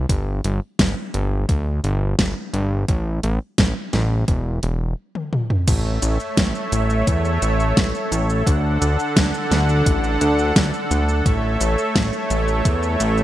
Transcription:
0.09 G1, kick, closed hi-hat
0.44 G1, closed hi-hat
0.79 G1, kick, snare, closed hi-hat
1.14 G1, closed hi-hat
1.49 D2, kick, closed hi-hat
1.84 G1, closed hi-hat
2.19 G1, kick, snare, closed hi-hat
2.54 G1, closed hi-hat
2.88 A1, kick, closed hi-hat
3.23 A1, closed hi-hat
3.58 A1, kick, snare, closed hi-hat
3.93 A1, snare, closed hi-hat
4.28 E1, kick, closed hi-hat
4.63 E1, closed hi-hat
5.15 high tom
5.33 mid tom
5.50 mid tom
5.68 A1 A3 A4 C#5 E5, kick, closed hi-hat, crash, shaker
6.02 A1, closed hi-hat, shaker
6.20 shaker
6.37 A1, kick, snare, closed hi-hat, shaker
6.55 shaker
6.72 A1, closed hi-hat, shaker
6.90 shaker
7.07 E2, kick, closed hi-hat, shaker
7.25 shaker
7.42 A1, closed hi-hat, shaker
7.60 shaker
7.77 A1, kick, snare, closed hi-hat, shaker
7.95 shaker
8.12 A1, closed hi-hat, shaker
8.30 shaker
8.46 D2 D3 D4 F#5, kick, closed hi-hat, shaker
8.82 D2, closed hi-hat, shaker
8.99 shaker
9.16 D2, kick, snare, closed hi-hat, shaker
9.34 shaker
9.51 D2, snare, closed hi-hat, shaker
9.69 shaker
9.86 A1, kick, closed hi-hat, shaker
10.04 shaker
10.21 D2, closed hi-hat, shaker
10.39 shaker
10.56 D2, kick, snare, closed hi-hat, shaker
10.74 shaker
10.91 D2, closed hi-hat, shaker
11.09 shaker
11.25 A1 A3 C#5 E5, kick, closed hi-hat, shaker
11.61 A1, closed hi-hat, shaker
11.78 shaker
11.95 A1, kick, snare, closed hi-hat, shaker
12.13 shaker
12.30 A1, closed hi-hat, shaker
12.48 shaker
12.65 E2, kick, closed hi-hat, shaker
12.83 shaker
13.00 A1, closed hi-hat, shaker
13.18 shaker

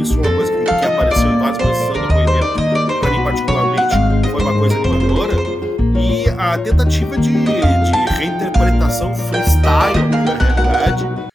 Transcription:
0.09 A#1 D4 D#4 G4
0.23 F2 F3 C4 A4
0.40 D#4 F4 A4
0.53 D#4 F4 A4
0.66 C3 A4 F5
0.71 F3
0.81 D#4 F4 A4 D#5
0.86 A4
0.99 B1 D#4 F4 A4
1.11 F4 D5
1.16 A#1 A#3
1.30 A4 A#4 D5
1.46 A4 A#4 D5
1.59 F3 F4 C5
1.64 A#2
1.79 A4 A#4 D5
1.93 D2 D4 A4 A#4 D5
2.09 D#2 D#3 D#5
2.26 D#4 G4 A#4 C5
2.41 D#4 G4 A#4 D5
2.55 D#3 A#3 D#5
2.71 D#4 G4 A#4 D5
2.87 D#4 G4 A#4 C5
3.02 B1 B2 B4
3.17 B3 D#4 F#4
3.32 B3 D#4 F#4
3.47 B2 F#3 C#5
3.62 B3 D#4 F#4
3.77 B3 D#4 F#4 F#5
3.91 G#1 G#3 F5
4.10 D#4 G#4 C5
4.23 D#4 G#4 C5 D#5
4.38 G#2 D#3 C5
4.55 D#4 G#4 C5
4.69 D#4 G#4 A#4 C5
4.84 F1 F3 C5
4.92 C5
5.00 F4 G#4 C5
5.09 C5
5.16 F4 G#4 C5
5.23 C5
5.30 F2 C3 C5
5.38 C5
5.45 F4 G#4 C5
5.62 F4 G#4 C5
5.78 A#1 A#3
5.94 F4 A#4 C#5
6.09 F4 A#4 C#5
6.24 A#2 F3
6.42 F4 A#4 C#5
6.56 F4 A#4 C#5
6.70 D#2 D#3
6.85 C#4 D#4 G4
7.00 C#4 D#4 G4
7.16 D#3 A#3
7.34 C#4 D#4 G4
7.46 C#4 D#4 G4 D#5
7.62 F2 F3 F5
7.80 D#4 F4 A4
7.93 D#4 F4 A4 A5
8.07 C3 F3 G5
8.27 D#4 F4 A4
8.41 D#4 F4 A4
8.54 A#1 A#3 F5
8.73 F4 A#4 D5
8.86 F4 A#4 D5
9.02 A#2 F3
9.18 F4 A#4 D5
9.32 F4 A#4 D5 G5
9.47 D#2 D#3
9.63 D#4 G4 A#4 D#5
9.80 D#4 F4 G4 A#4 D5
9.94 D#3 A#3 G4 D#5
10.11 D#4 G4 G#4 A#4 F5
10.24 D#4 G4 A#4 G5
10.40 B1 B2 B4 F#5
10.49 A#4 F#5
10.56 D#4 F#4 A#4 B4 F#5
10.64 A#4 F#5
10.70 D#4 F#4 A#4 B4 F#5
10.78 A#4 F#5
10.84 B2 F#3 A#4 F#5
11.00 D#4 F#4 B4
11.16 D#4 F#4 B4

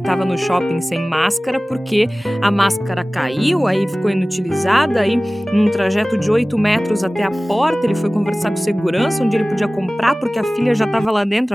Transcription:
0.04 C3 C4 D#4 G4
0.42 G#4
0.59 C4 A#4
0.96 D5
1.14 A#4
1.52 C5
1.70 C3
2.05 A#2
2.25 A2 A3 C4 E4 B4
2.62 A4
2.80 B2
3.18 C3 C5
3.37 D3 F#3 C4 F#4
3.75 B4
3.93 F#3 F#4
4.49 G2 A#3 F4 G4
4.90 G#4
5.06 A#3 A#4
5.47 D5
5.66 A#4
6.04 C5
6.19 D3
6.57 D#3
6.75 F3 C4 D#4 A#4
7.15 G#4
7.31 C4
7.70 B4
7.87 E3 G#3 D4 F#4
8.26 G#4
8.42 F#3 E4
8.78 E3
8.97 D#3 A#3 D4 G4
9.35 G#4
9.52 A#3
9.88 A#4
10.08 D5
10.25 A#4
10.43 G#4
10.61 D3
10.81 G4
10.99 D#3 G#4

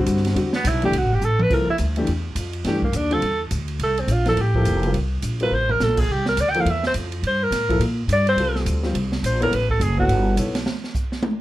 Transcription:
Already playing: D3 G3 C4 F#4
0.06 G2, hi-hat pedal, ride
0.17 snare
0.25 snare, ride
0.35 E2 D3 G3 C4 F#4, ride
0.53 B3, snare
0.64 B1 E4, hi-hat pedal, ride
0.82 E3 A3 D4 G4, ride
0.92 C2, ride
0.97 F#4
1.02 A1
1.12 G1 G4
1.22 A1 A4, hi-hat pedal
1.39 B4, mid tom
1.50 C2 F3 A#3 E4 A4 A#4, kick, crash
1.68 E4, muted upright bass stroke
1.78 D2, hi-hat pedal, ride
1.96 E3 A3 D4 G4, ride
2.07 E2, ride
2.35 F2, hi-hat pedal, ride
2.53 ride
2.64 G2 E3 A3 D4 G4, snare, ride
2.82 A#3, kick
2.92 D#2 D4, hi-hat pedal, ride
3.11 D3 G3 C4 F4 A4, ride
3.22 E2, ride
3.51 D2, hi-hat pedal, ride
3.68 ride
3.79 C2 A4, ride
3.97 C4, ride
4.07 A#1, hi-hat pedal, ride
4.12 F4
4.26 F3 A#3 E4 A4, snare, ride
4.37 A1, ride
4.42 G4
4.54 F3 A#3 E4 A4, kick
4.65 F1, hi-hat pedal, ride
4.83 G3 C4 F4 A#4, ride
4.94 C2, ride
5.22 A#1, hi-hat pedal, ride
5.40 G3 C4 F4 A#4 B4, ride
5.51 A1 C5
5.69 A#4, floor tom
5.80 A#1 A4, snare, hi-hat pedal
5.97 G#4, kick, crash
6.09 C2 G4
6.26 A#4, snare
6.37 D2 D5, hi-hat pedal, ride
6.50 G5
6.54 F3 A#3 E4 A4, ride
6.61 F5
6.65 E2, ride
6.70 E5
6.83 C5, snare
6.94 F2, hi-hat pedal, ride
7.12 ride
7.22 G2, ride
7.27 C5
7.43 A#4
7.51 A2, snare, hi-hat pedal, ride
7.69 F3 A#3 E4 A4, kick, ride
7.79 A#2, ride
8.08 G2, hi-hat pedal, ride
8.12 D5
8.27 C5, ride
8.36 C2 G3 C4 F4 A4, ride
8.56 snare
8.66 D2, hi-hat pedal, ride
8.83 G3 C4 F4 C5, snare
8.94 C2, ride
9.12 snare
9.23 A#1 C5, hi-hat pedal, ride
9.40 B3 E4 A4 A#4 C#5, ride
9.51 A1 B4, ride
9.70 A4, kick
9.80 F#1 G#4, hi-hat pedal, ride
9.98 B3 E4 F#4 A4 C#5, kick
10.08 G1, ride
10.37 B1 B3 E4 A4 C#5, hi-hat pedal, ride
10.55 snare, ride
10.66 snare
10.84 snare
10.95 kick, hi-hat pedal
11.12 snare
11.23 high tom

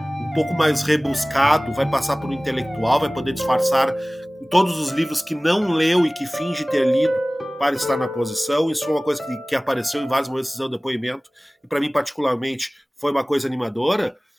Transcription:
Already playing: G2 D3 B3 G5
0.00 D4
0.32 D3 F5
1.03 D2 E5
1.13 D5
1.19 E5
1.43 A2 F5
1.79 D3 G5
2.18 F3 G5
2.59 A2 F5
3.00 A4
3.39 C5
4.52 D5
4.88 E5
5.61 F5
5.97 F5
6.33 D5
6.68 C5
7.05 B4
7.40 G4
7.76 B4
7.82 A4
7.88 B4
8.82 D5
9.20 E5
9.69 F5
9.93 E5

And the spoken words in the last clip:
um pouco mais rebuscado, vai passar por um intelectual, vai poder disfarçar todos os livros que não leu e que finge ter lido para estar na posição. Isso foi uma coisa que, que apareceu em vários momentos do depoimento, e para mim, particularmente, foi uma coisa animadora.